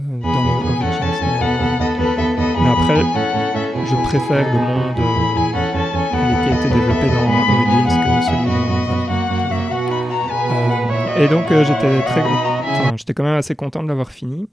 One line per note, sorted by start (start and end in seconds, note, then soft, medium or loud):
0.23 0.32 E2 soft
0.23 0.43 B3 soft
0.23 0.44 G#4 soft
0.23 0.60 B5 medium
0.44 0.52 E2 soft
0.44 0.63 B3 soft
0.44 0.63 G#4 soft
0.63 0.71 E2 soft
0.63 0.82 B3 soft
0.63 0.82 G#4 soft
0.63 0.84 G#5 soft
0.82 0.91 E2 soft
0.82 1.01 C#4 soft
0.82 1.02 A4 soft
0.82 1.03 F#5 medium
1.02 1.10 E2 soft
1.02 1.20 C#4 soft
1.02 1.21 A4 soft
1.02 1.23 A5 medium
1.21 1.29 E2 soft
1.21 1.40 C#4 soft
1.21 1.40 A4 soft
1.21 1.43 G#5 medium
1.40 1.48 D#2 soft
1.40 1.59 B3 soft
1.40 1.59 A4 soft
1.40 1.80 F#5 medium
1.60 1.68 D#2 soft
1.60 1.79 B3 soft
1.60 1.79 A4 soft
1.79 1.87 D#2 soft
1.79 1.97 B3 soft
1.79 1.98 A4 soft
1.79 1.88 D#5 medium
1.98 2.06 D#2 soft
1.98 2.17 B3 soft
1.98 2.18 A4 soft
1.98 2.17 B4 medium
2.18 2.26 D#2 soft
2.18 2.37 B3 soft
2.18 2.37 A4 soft
2.18 2.25 E5 medium
2.37 2.45 D#2 soft
2.37 2.56 B3 soft
2.37 2.56 A4 soft
2.37 2.56 D#5 medium
2.56 2.64 E2 soft
2.56 2.75 B3 soft
2.56 2.76 G#4 soft
2.56 2.97 B5 medium
2.76 2.84 E2 soft
2.76 2.94 B3 soft
2.76 2.95 G#4 soft
2.95 3.03 E2 soft
2.95 3.14 B3 soft
2.95 3.15 G#4 soft
2.95 3.17 G#5 medium
3.15 3.23 A2 soft
3.15 3.34 C#4 soft
3.15 3.34 A4 soft
3.15 3.55 F#5 medium
3.35 3.43 A2 soft
3.35 3.54 C#4 soft
3.35 3.54 A4 soft
3.54 3.63 A2 soft
3.54 3.74 C#4 soft
3.54 3.75 A4 soft
3.54 3.63 E5 soft
3.75 3.83 B2 soft
3.75 3.95 E4 soft
3.75 3.95 G#4 soft
3.75 4.34 G#5 soft
3.95 4.03 B2 soft
3.95 4.14 E4 soft
3.95 4.15 G#4 soft
4.15 4.23 B2 soft
4.15 4.35 E4 soft
4.15 4.35 G#4 soft
4.35 4.44 B2 soft
4.35 4.54 D#4 soft
4.35 4.57 A4 soft
4.55 4.64 B2 soft
4.55 4.75 D#4 soft
4.55 4.78 G#4 soft
4.76 4.84 B2 soft
4.76 4.95 D#4 soft
4.76 4.95 F#4 soft
4.95 5.04 E2 soft
4.95 5.15 E4 soft
4.95 5.15 G#4 soft
4.95 5.38 B5 medium
5.16 5.23 E2 soft
5.16 5.35 E4 soft
5.16 5.35 G#4 soft
5.35 5.43 E2 soft
5.35 5.54 E4 soft
5.35 5.55 G#4 soft
5.35 5.54 G#5 medium
5.55 5.63 E2 soft
5.55 5.74 C#4 soft
5.55 5.74 A4 soft
5.55 5.74 F#5 medium
5.74 5.82 E2 soft
5.74 5.94 C#4 soft
5.74 5.93 A4 soft
5.74 5.96 A5 medium
5.94 6.01 E2 soft
5.94 6.12 C#4 soft
5.94 6.13 A4 soft
5.94 6.15 G#5 medium
6.13 6.21 D#2 soft
6.13 6.32 B3 soft
6.13 6.32 A4 soft
6.13 6.53 F#5 medium
6.31 6.39 D#2 soft
6.31 6.51 B3 soft
6.31 6.51 A4 soft
6.50 6.58 D#2 soft
6.50 6.70 B3 soft
6.50 6.70 A4 soft
6.50 6.73 D#5 medium
6.70 6.78 D#2 soft
6.70 6.90 B3 soft
6.70 6.89 A4 soft
6.70 6.91 B4 medium
6.89 6.97 D#2 soft
6.89 7.09 B3 soft
6.89 7.08 A4 soft
6.89 7.10 E5 medium
7.08 7.16 D#2 soft
7.08 7.28 B3 soft
7.08 7.28 A4 soft
7.08 7.27 D#5 medium
7.27 7.35 G#2 medium
7.27 7.47 B3 soft
7.27 7.47 G#4 soft
7.27 7.67 B5 medium
7.47 7.55 G#2 medium
7.47 7.67 B3 soft
7.47 7.66 G#4 soft
7.66 7.75 G#2 soft
7.66 7.87 B3 soft
7.66 7.86 G#4 soft
7.66 7.86 G#5 medium
7.87 7.95 E2 soft
7.87 8.07 B3 soft
7.87 8.06 G#4 soft
7.87 8.29 F#5 medium
8.06 8.14 E2 soft
8.06 8.27 B3 soft
8.06 8.26 G#4 soft
8.27 8.35 E2 soft
8.27 8.48 B3 soft
8.27 8.46 G#4 soft
8.27 8.47 E5 medium
8.47 8.55 F#2 soft
8.47 8.69 B3 soft
8.47 8.67 F#4 soft
8.47 9.08 D#5 medium
8.68 8.76 F#2 soft
8.68 8.89 B3 soft
8.68 8.88 F#4 soft
8.89 8.97 F#2 soft
8.89 9.10 B3 soft
8.89 9.08 F#4 soft
9.09 9.17 F#2 soft
9.09 9.30 A#3 soft
9.09 9.29 F#4 soft
9.09 9.52 F#5 soft
9.30 9.38 F#2 soft
9.30 9.51 A#3 soft
9.30 9.49 F#4 soft
9.50 9.58 F#2 soft
9.50 9.71 A#3 soft
9.50 9.70 F#4 soft
9.50 9.73 E5 soft
9.70 10.23 B2 soft
9.70 9.92 F#4 soft
9.70 10.26 F#4 soft
9.70 9.90 F#5 soft
9.90 10.12 D#4 soft
9.90 9.99 B5 soft
10.10 10.30 F#4 soft
10.10 10.32 A#5 soft
10.30 10.82 B2 soft
10.30 10.52 G#4 soft
10.30 10.91 B4 soft
10.30 10.69 G#5 soft
10.50 10.72 E4 soft
10.70 10.88 G#4 soft
10.70 10.78 F#5 soft
10.89 11.40 A#2 soft
10.89 11.10 E4 soft
10.89 11.08 C#5 soft
10.89 11.46 E5 soft
11.08 11.30 F#4 soft
11.08 11.30 D#5 soft
11.28 11.48 E4 soft
11.28 11.47 C#5 soft
11.47 11.98 A#2 soft
11.47 11.66 F#4 soft
11.47 12.08 C#5 soft
11.47 11.85 F#5 soft
11.67 11.88 E4 soft
11.86 12.05 F#4 soft
11.86 12.07 E5 soft
12.05 12.57 B2 soft
12.05 12.27 F#4 soft
12.05 12.64 D#5 soft
12.05 12.24 F#5 medium
12.24 12.46 D#4 soft
12.24 12.43 B5 medium
12.44 12.63 F#4 soft
12.44 12.52 A#5 medium
12.63 12.91 C#3 soft
12.63 12.85 E4 soft
12.63 12.91 E5 soft
12.63 12.91 G#5 medium
12.84 12.91 F#4 soft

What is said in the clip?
dans le Origins. Mais, mais après, je préfère le monde qui a été développé dans Origins que celui dans Valhalla. Bon, voilà. Euh, et donc, euh, j'étais très, enfin, j'étais quand même assez content de l'avoir fini.